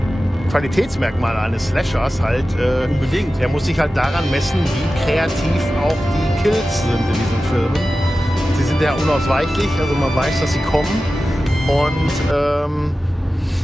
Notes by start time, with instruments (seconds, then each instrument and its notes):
Already playing: fingered electric bass F1, clean electric guitar C4 F4
0.02 clean electric guitar A3
0.32 fingered electric bass E1, clean electric guitar E3
0.64 clean electric guitar G3
0.95 clean electric guitar C4
1.26 clean electric guitar E4
1.57 clean electric guitar C4
1.88 clean electric guitar G3
2.18 fingered electric bass E1, clean electric guitar E3
2.50 clean electric guitar G3
2.80 clean electric guitar C4
3.11 clean electric guitar E4
3.42 clean electric guitar C4
3.73 clean electric guitar G3
4.02 fingered electric bass G1, clean electric guitar G2 C5, string section G3 D4 F4 C5, violin G5, kick, crash
4.35 clean electric guitar F4
4.65 clean electric guitar F3 D5, snare, closed hi-hat
4.96 clean electric guitar D3 C5, violin E5
5.27 clean electric guitar F3, violin D5, snare, closed hi-hat
5.60 clean electric guitar C4
5.89 fingered electric bass G1, clean electric guitar G2 C5, violin F5, kick, closed hi-hat
6.21 clean electric guitar F4
6.51 clean electric guitar F3 D5, violin G5, snare, closed hi-hat
6.82 clean electric guitar D3 C5
7.13 clean electric guitar F3, snare, closed hi-hat
7.45 clean electric guitar C4
7.75 fingered electric bass E1, clean electric guitar E3 D5, string section G3 E4 B4, violin B5, kick, closed hi-hat
8.06 clean electric guitar B4
8.37 clean electric guitar D4 E5, snare, closed hi-hat
8.68 clean electric guitar G3 D5, violin D6
8.98 clean electric guitar D4, violin E6, snare, closed hi-hat
9.30 clean electric guitar E4
9.60 fingered electric bass E1, clean electric guitar E3 D5, string section A4, kick, closed hi-hat
9.64 violin D6
9.92 clean electric guitar B4
10.22 clean electric guitar D4 E5, violin B5, snare, closed hi-hat
10.52 clean electric guitar G3 D5
10.84 clean electric guitar D4, snare, closed hi-hat
11.15 clean electric guitar E4
11.46 fingered electric bass C2, clean electric guitar C3, string section C4 E4 G4, violin C6, kick, closed hi-hat
11.78 clean electric guitar B4
12.07 clean electric guitar C4 D5, snare, closed hi-hat